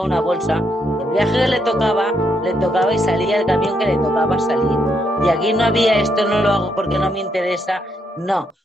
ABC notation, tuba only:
X:1
M:9/8
L:1/8
Q:3/8=105
K:Dm
V:1 name="Tuba" clef=bass
D,, z A,,,2 D,, z A,,,3 | D,, z A,,,2 D,, z A,,,3 | G,,, z D,,2 G,,, z D,,3 | D,, z A,,,2 D,, z A,,,3 |
D,, z8 |]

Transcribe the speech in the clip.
una bolsa, y el viaje que le tocaba, le tocaba y salía el camión que le tocaba salir. Y aquí no había esto, no lo hago porque no me interesa, no,